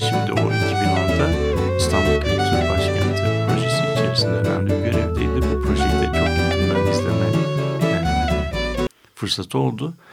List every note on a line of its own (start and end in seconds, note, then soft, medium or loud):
0.00 0.26 A2 medium
0.00 0.23 F#5 medium
0.13 0.22 D3 medium
0.13 0.22 F#3 medium
0.13 0.22 A3 medium
0.13 0.23 D4 medium
0.13 0.23 F#4 medium
0.13 0.23 B4 medium
0.35 0.59 A2 medium
0.35 0.54 E3 medium
0.35 0.54 G3 medium
0.35 0.54 C#4 medium
0.35 0.54 E4 medium
0.35 1.04 G4 medium
0.35 0.54 A4 medium
0.35 0.42 E5 medium
0.50 0.72 G5 loud
0.60 0.83 G2 medium
0.60 0.70 E3 medium
0.60 0.70 G3 medium
0.60 0.70 C#4 medium
0.60 0.70 E4 medium
0.60 0.71 A4 medium
0.73 0.98 F#5 loud
0.84 1.07 F#2 medium
0.84 1.01 E3 medium
0.84 1.02 G3 medium
0.84 1.02 C#4 medium
0.84 1.02 E4 medium
0.84 1.02 A4 medium
0.97 1.21 E5 medium
1.07 1.31 E2 medium
1.07 1.18 E3 medium
1.07 1.18 G3 medium
1.07 1.18 C#4 medium
1.07 1.34 E4 medium
1.07 1.18 E4 medium
1.07 1.18 A4 medium
1.19 1.56 D5 medium
1.31 1.55 D2 medium
1.31 1.50 D3 medium
1.31 1.50 A3 medium
1.31 1.50 C4 medium
1.31 2.31 F#4 medium
1.31 1.50 F#4 medium
1.31 1.50 A4 medium
1.54 1.79 F#2 medium
1.54 1.67 D3 medium
1.54 1.67 C4 medium
1.54 1.67 A4 medium
1.54 1.70 B4 medium
1.58 1.67 A3 medium
1.58 1.67 F#4 medium
1.68 1.91 C5 medium
1.80 2.03 E2 medium
1.80 1.98 D3 medium
1.80 1.98 A3 medium
1.80 1.98 C4 medium
1.80 1.98 F#4 medium
1.80 1.98 A4 medium
1.92 2.15 E5 medium
2.04 2.27 D2 medium
2.04 2.14 D3 medium
2.04 2.15 A3 medium
2.04 2.15 C4 medium
2.04 2.15 F#4 medium
2.04 2.15 A4 medium
2.25 2.52 G2 medium
2.25 2.46 D3 medium
2.25 2.46 F#3 medium
2.25 2.38 D5 medium
2.29 2.46 B3 medium
2.29 2.47 D4 medium
2.29 2.76 G4 medium
2.29 2.47 G4 medium
2.39 2.62 F#5 loud
2.52 2.76 E2 medium
2.52 2.63 D3 medium
2.52 2.62 F#3 medium
2.52 2.62 B3 medium
2.52 2.63 D4 medium
2.52 2.63 G4 medium
2.63 2.89 E5 medium
2.76 2.99 F#2 medium
2.76 2.95 D3 medium
2.76 2.95 F#3 medium
2.76 2.95 B3 medium
2.76 2.95 D4 medium
2.76 3.25 G4 medium
2.76 2.95 G4 medium
2.88 3.12 D5 medium
3.00 3.24 G2 medium
3.00 3.11 D3 medium
3.00 3.11 F#3 medium
3.00 3.11 B3 medium
3.00 3.11 D4 medium
3.00 3.11 G4 medium
3.12 3.46 E5 medium
3.24 3.48 A2 medium
3.24 3.42 C#3 medium
3.24 3.43 E3 medium
3.24 3.43 A3 medium
3.24 3.44 C#4 medium
3.24 3.44 E4 medium
3.24 3.95 A4 medium
3.24 3.44 A4 medium
3.48 3.72 B2 medium
3.48 3.59 C#3 medium
3.48 3.59 E3 medium
3.48 3.59 A3 medium
3.48 3.60 C#4 medium
3.48 3.59 E4 medium
3.48 3.60 A4 medium
3.48 3.54 F#5 medium
3.61 4.06 E5 medium
3.72 3.83 C#3 medium
3.72 3.90 C#3 medium
3.72 3.91 E3 medium
3.72 3.91 A3 medium
3.72 3.91 C#4 medium
3.72 3.91 E4 medium
3.72 3.91 A4 medium
3.84 3.90 C#3 soft
3.94 4.19 B2 medium
3.94 4.06 C#3 medium
3.94 4.07 E3 medium
3.94 4.07 A3 medium
3.94 4.07 C#4 medium
3.94 4.07 E4 medium
3.94 4.07 A4 medium
3.94 4.20 C#5 medium
4.18 4.43 A2 medium
4.18 4.38 D3 medium
4.18 4.38 G3 medium
4.18 4.39 D4 medium
4.18 4.39 E4 medium
4.18 4.39 A4 medium
4.18 4.65 B4 medium
4.43 4.67 G2 medium
4.43 4.55 D3 medium
4.43 4.55 G3 medium
4.43 4.55 D4 medium
4.43 4.55 E4 medium
4.43 4.55 A4 medium
4.68 4.92 F#2 medium
4.68 4.87 D3 medium
4.68 4.87 G3 medium
4.68 4.87 D4 medium
4.68 4.87 E4 medium
4.68 4.87 A4 medium
4.92 5.16 E2 medium
4.92 5.03 D3 medium
4.92 5.03 G3 medium
4.92 5.03 D4 medium
4.92 5.03 E4 medium
4.92 5.19 A4 medium
4.92 5.03 A4 medium
5.16 5.40 D2 medium
5.16 5.35 D3 medium
5.16 5.35 F#3 medium
5.16 5.35 A3 medium
5.16 5.36 C#4 medium
5.16 6.14 F#4 loud
5.16 5.36 F#4 medium
5.16 5.36 A4 medium
5.40 5.63 C#2 medium
5.40 5.52 D3 medium
5.40 5.51 F#3 medium
5.40 5.52 A3 medium
5.40 5.52 C#4 medium
5.40 5.52 F#4 medium
5.40 5.52 A4 medium
5.64 5.88 C#2 medium
5.64 5.84 D3 medium
5.64 5.83 F#3 medium
5.64 5.84 A3 medium
5.64 5.84 C#4 medium
5.64 5.84 F#4 medium
5.64 5.84 A4 medium
5.79 6.01 F#5 medium
5.88 6.12 D2 medium
5.88 6.00 D3 medium
5.88 5.99 F#3 loud
5.88 6.00 A3 medium
5.88 6.00 C#4 medium
5.88 6.00 F#4 medium
5.88 6.00 A4 medium
6.12 6.36 E2 medium
6.12 6.31 E3 medium
6.12 6.32 G3 medium
6.12 6.31 B3 medium
6.12 6.32 D4 medium
6.12 7.11 G4 medium
6.12 6.32 G4 medium
6.12 6.28 E5 loud
6.16 6.32 E4 medium
6.16 6.32 B4 medium
6.26 6.52 G5 loud
6.37 6.60 F2 medium
6.37 6.47 E3 medium
6.37 6.48 G3 medium
6.37 6.47 B3 medium
6.37 6.48 D4 medium
6.37 6.48 E4 medium
6.37 6.48 G4 medium
6.37 6.48 B4 medium
6.51 6.75 D5 medium
6.60 6.84 F#2 medium
6.60 6.80 E3 medium
6.60 6.80 G3 medium
6.60 6.79 B3 medium
6.60 6.80 D4 medium
6.60 6.80 E4 medium
6.60 6.79 G4 medium
6.60 6.80 B4 medium
6.75 7.01 B4 medium
6.84 6.96 G2 medium
6.84 6.95 E3 medium
6.84 6.96 G3 medium
6.84 6.95 B3 medium
6.84 6.96 D4 medium
6.84 6.96 E4 medium
6.84 6.96 G4 loud
6.84 6.96 B4 medium
6.97 7.03 G2 soft
6.97 7.81 C#5 medium
7.08 7.32 A2 medium
7.08 7.28 E3 medium
7.08 7.28 G3 medium
7.08 7.28 C#4 medium
7.08 7.28 E4 medium
7.08 7.28 A4 medium
7.26 7.32 F4 medium
7.31 7.55 D3 medium
7.31 7.43 E3 medium
7.31 7.43 G3 medium
7.31 7.43 C#4 medium
7.31 7.43 E4 medium
7.31 7.80 F#4 medium
7.31 7.44 A4 loud
7.56 7.80 C#3 medium
7.56 7.75 E3 medium
7.56 7.75 G3 medium
7.56 7.75 C#4 medium
7.56 7.75 E4 medium
7.56 7.75 A4 medium
7.81 7.91 E3 medium
7.81 8.05 E3 medium
7.81 7.91 G3 medium
7.81 7.91 C#4 medium
7.81 8.04 E4 medium
7.81 7.91 E4 medium
7.81 7.91 A4 medium
7.81 8.04 E5 medium
8.05 8.43 D2 medium
8.05 8.23 D3 medium
8.05 8.23 F#3 medium
8.05 8.23 B3 medium
8.05 8.23 F#4 medium
8.05 8.23 B4 medium
8.05 8.29 F#5 medium
8.28 8.40 D3 medium
8.28 8.40 F#3 medium
8.28 8.40 B3 medium
8.28 8.40 F#4 medium
8.28 8.40 B4 medium
8.28 8.53 E5 medium
8.53 8.87 A1 medium
8.53 8.71 D3 medium
8.53 8.71 F#3 medium
8.53 8.71 B3 medium
8.53 8.71 F#4 medium
8.53 8.71 B4 medium
8.53 8.76 D5 medium
8.77 8.87 D3 medium
8.77 8.87 F#3 medium
8.77 8.87 B3 medium
8.77 8.87 F#4 medium
8.77 8.87 B4 medium
8.77 8.87 C#5 medium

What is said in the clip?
Şimdi o 2010'da İstanbul Kültür Başkenti projesi içerisinde önemli bir görevdeydi. Bu projeyi de çok yakından izleme e, fırsatı oldu.